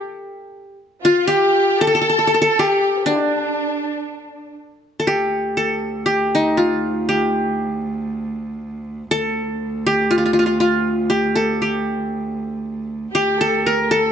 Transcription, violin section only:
1.03 F4
1.29 G4
1.79 A4
2.53 G4
3.04 D4
13.12 G4
13.38 A4
13.64 A#4
13.82 A#4
13.88 A4

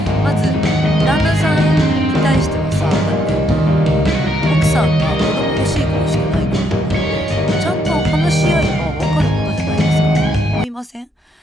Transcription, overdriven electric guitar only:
0.67 F#5
0.86 D#5
1.06 A#4
1.24 G#4
1.43 F#4
1.62 D#4
1.82 C4
4.08 F#4
4.26 A#4
4.46 C#5
4.84 D#5
5.03 D#5
6.96 C#5
7.31 D#5
7.53 F#5
7.88 F#5
8.08 G5
8.77 F5
9.03 A#5
9.22 G#5
9.60 G#5
9.81 F#5
10.17 G#5
10.62 F#5

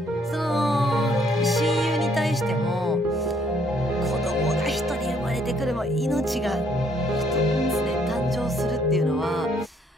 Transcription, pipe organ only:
0.49 G#3
0.71 C3
0.92 G#3
1.34 F3
1.98 G#3
2.19 C3
2.41 G#3
2.84 F3
3.48 F3
3.69 C3
3.89 F3
4.33 D#3
4.97 F3
5.18 C3
5.39 F3
5.82 D#3
6.03 C4
6.46 F3
6.67 C3
6.89 F3
7.31 D#3
7.52 C4
7.95 F3
8.16 C3
8.37 F3
8.80 D#3
9.01 C4
9.44 G#3

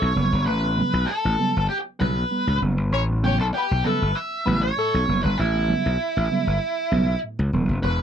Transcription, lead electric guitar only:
Already playing: C#5
0.46 B4
1.06 A4
1.69 G4
2.00 B4
3.24 G4
3.40 A4
3.54 G4
3.84 B4
4.15 E5
4.62 C#5
5.23 B4
5.38 E4
7.83 B4

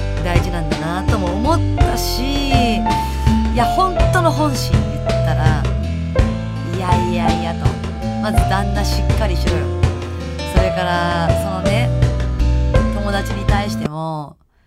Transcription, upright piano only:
Already playing: G5
1.78 F5
2.51 F5
2.86 A5
3.59 F5
3.96 E5
5.06 E5
6.15 C5
6.89 A5
7.25 G5
8.34 F5
10.58 E5
11.28 E5
11.64 D5
12.74 C5

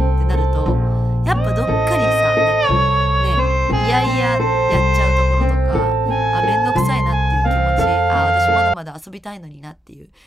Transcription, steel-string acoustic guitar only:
Already playing: F2 A4
0.00 C4
0.34 A4
0.68 F3
1.35 C4
1.68 F2 A4
2.02 C4
2.37 A4
2.70 F3
3.37 C4
3.70 F2 C4
4.06 C4
4.40 A4
4.73 F3
5.40 C4
5.74 F2 A4
6.08 C4
6.43 A4
6.75 F3
7.45 C4
7.78 F2 A4
8.14 C4
8.48 A4

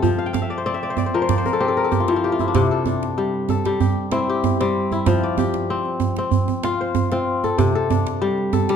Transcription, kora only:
Already playing: C4 D4 A4
0.02 F3
0.19 F5
0.26 G5
0.33 F5
0.42 E5
0.50 D5
0.58 C5
0.66 C4 D5
0.74 E5
0.83 D5
0.90 C5
0.98 D5
1.06 C5
1.14 F3 A#4
1.22 C5
1.30 D5
1.38 C5
1.46 A#4
1.53 A4
1.60 C4 G4
1.68 A4
1.77 A#4
1.84 A4
1.91 G4
2.00 F4
2.08 F3 E4
2.16 F4
2.24 G4
2.32 F4
2.40 E4
2.48 D4
2.55 C3
2.71 A4
2.87 D4
3.18 G3
3.50 A4
3.66 G3
3.81 G4
4.12 C4 E4
4.30 G4
4.61 G3 C4
4.92 E4
5.07 F3
5.23 D5
5.39 G4
5.70 C4
6.18 C4
6.64 F4
6.81 C5
7.12 C4 F4
7.44 A4
7.58 C3
7.75 A4
7.90 D4
8.22 G3
8.53 A4
8.70 G3

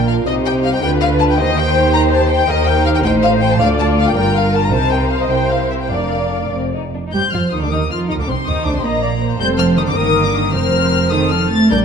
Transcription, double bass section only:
Already playing: A#1
0.26 C2
0.82 D2
1.39 D#2
2.49 D#2
3.05 A1
3.61 D2
4.17 G1
4.73 C2
5.31 C2
5.91 F1
6.53 F1
7.14 G2
7.33 F2
7.53 D#2
7.62 D2
7.72 D#2
7.90 F2
8.10 D#2
8.19 D2
8.28 C2
8.47 D#2
8.65 D2
8.74 C2
8.84 A#1
9.39 F1
9.96 G1
10.54 F1
11.71 A#1

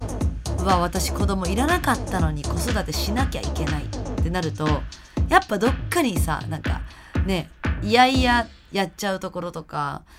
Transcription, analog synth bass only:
0.09 G#1
0.46 C#2
0.58 C#2
0.95 C#2
1.08 C#2
1.45 C#2
1.57 C#2
1.94 G#1
2.07 G#1
2.44 C#2
2.56 C#2
2.94 C#2
3.06 C#2
3.43 C#2
3.56 C#2
3.93 G#1
4.05 G#1
8.14 C#2

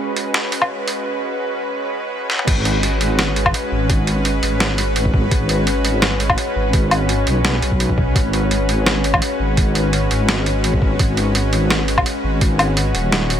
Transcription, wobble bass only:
2.47 G#1
3.72 G#1
4.43 G#1
5.14 G#1
5.31 G#1
6.56 G#1
7.27 B1
7.62 B1
8.15 G#1
9.40 G#1
10.11 G#1
10.82 G#1
10.99 G#1
12.24 G#1
12.95 D#1

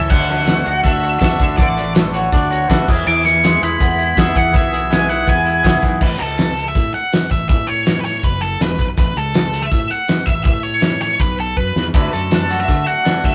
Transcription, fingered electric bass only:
0.11 D2
0.67 D2
0.85 D2
1.22 D2
1.40 D2
1.58 A1
2.33 D2
2.70 D2
2.88 E2
3.07 E2
3.62 E2
3.81 E2
4.17 E2
4.36 E2
4.54 B1
5.27 E2
5.65 C#2
5.83 B1
6.01 A1
6.21 C#2
6.75 A2
7.31 A1
7.49 A2
8.23 F#1
8.61 E1
8.79 B1
8.98 A1
9.16 C#2
9.72 A2
10.27 A1
10.45 A2
11.20 B1
11.57 F#2
11.76 E2
11.94 D2
12.13 F#2
12.69 D3
13.24 D2

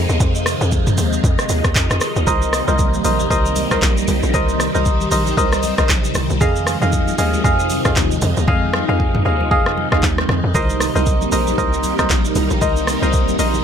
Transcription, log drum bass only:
0.09 D#2
0.20 F2
0.61 F2
0.98 D#2
1.24 F2
1.50 D#2
1.65 D#2
1.76 F2
1.90 F2
2.16 D#2
2.27 C2
2.68 C2
3.05 A#1
3.31 C2
3.72 C2
3.82 A#1
4.08 C2
4.23 A#1
4.34 C2
4.75 C2
5.12 A#1
5.37 C2
5.79 A#1
5.89 A#1
6.15 C2
6.30 C2
6.41 F2
6.82 F2
7.19 D#2
7.44 F2
7.85 F2
7.96 D#2
8.22 F2
8.37 D#2
8.48 F2
8.89 F2
9.26 D#2
9.51 F2
9.92 D#2
10.03 D#2
10.29 F2
10.44 F2
10.55 C2
10.96 C2
11.32 A#1
11.58 C2
11.99 C2
12.10 A#1
12.36 C2
12.51 A#1
12.62 C2
13.02 C2
13.39 A#1

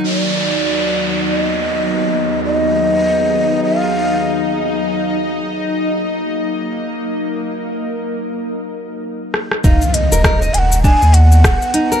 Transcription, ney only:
0.05 C#5
0.18 D5
1.24 D#5
2.45 D#5
3.64 F5
9.65 F5
9.94 D#5
10.54 G#5
10.58 F#5
10.83 G#5
11.14 F#5

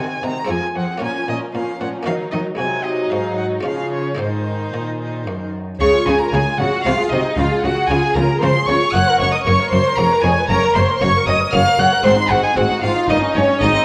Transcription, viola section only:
Already playing: D#3
0.23 D#3
0.49 F3
0.74 F3
1.00 F3
1.26 F3
1.52 F3
1.79 F3
2.04 F#3
2.32 F#3
2.57 F#3
3.65 F3
4.19 D#3
5.80 G#4
5.93 F4
6.07 G#4
6.20 F4
6.34 G#4
6.47 F4
6.60 G#4
6.73 F4
6.86 F#4
6.99 G#4
7.12 F#4
7.25 G#4
7.38 F4
7.51 G#4
7.64 F4
7.77 G#4
7.89 F4
8.03 G#4
8.16 F4
8.29 G#4
8.43 F4
8.56 G#4
8.70 F4
8.82 G#4
8.95 C#5
9.08 A#4
9.21 C#5
9.34 A#4
9.47 C#5
9.59 A#4
9.73 C#5
9.86 A#4
9.99 C#5
10.11 B4
10.25 C#5
10.38 B4
10.51 C#5
10.63 A#4
10.76 C#5
10.90 A#4
11.02 C#5
11.16 A#4
11.28 C#5
11.41 A#4
11.55 C#5
11.66 A#4
11.79 C#5
11.92 A#4
12.04 C4
12.18 D#4
12.30 C4
12.42 D#4
12.55 C4
12.69 D#4
12.82 C4
12.95 D#4
13.08 D#4
13.21 C#4
13.34 D#4
13.47 C#4
13.61 D#4
13.74 C4

